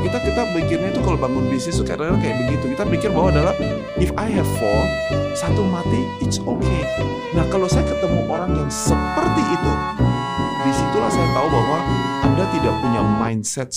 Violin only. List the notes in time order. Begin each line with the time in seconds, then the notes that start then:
0.05 E5
0.61 D5
0.98 C5
2.11 A4
2.29 E5
2.48 C5
2.87 D5
3.24 E5
3.42 D5
3.62 E5
3.70 D5
3.80 C5
3.88 D5
4.35 B4
4.55 E5
5.12 D5
5.50 B4
6.63 C5
6.82 E5
7.01 B4
7.37 C5
7.55 D5
8.86 A5
10.00 B5
11.12 C#6
11.48 B5
11.87 B5
12.23 A5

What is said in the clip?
kita kita pikirnya itu kalau bangun bisnis itu kadang-kadang kayak begitu. Kita pikir bahwa adalah if I have four, satu mati, it's okay. Nah, kalau saya ketemu orang yang seperti itu, Hmm. di situlah saya tahu bahwa Anda tidak punya mindset